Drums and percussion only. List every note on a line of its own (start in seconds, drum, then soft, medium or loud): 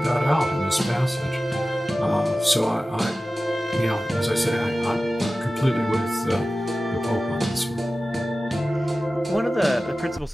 0.04 closed hi-hat medium
0.41 closed hi-hat medium
0.78 snare medium
0.78 closed hi-hat medium
1.15 closed hi-hat medium
1.52 kick medium
1.52 closed hi-hat medium
1.88 kick medium
1.88 closed hi-hat medium
2.25 closed hi-hat medium
2.63 closed hi-hat soft
2.99 snare medium
2.99 closed hi-hat medium
3.36 closed hi-hat medium
3.73 kick medium
3.73 closed hi-hat soft
4.09 kick medium
4.09 closed hi-hat medium
4.46 closed hi-hat soft
4.83 closed hi-hat medium
5.20 snare medium
5.20 closed hi-hat medium
5.57 closed hi-hat medium
5.94 kick medium
5.94 closed hi-hat medium
6.30 kick medium
6.30 closed hi-hat medium
6.67 closed hi-hat medium
7.04 closed hi-hat soft
7.40 snare medium
7.40 closed hi-hat medium
7.78 closed hi-hat medium
8.14 kick medium
8.14 closed hi-hat medium
8.51 kick medium
8.51 closed hi-hat medium
8.88 closed hi-hat medium
9.25 closed hi-hat soft
9.62 snare medium
9.62 closed hi-hat medium
9.98 closed hi-hat soft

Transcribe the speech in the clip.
that out in this passage. Uh, so I, I, you know, as I say, I, I'm, I'm completely with uh, the Pope on this one one of the, the principles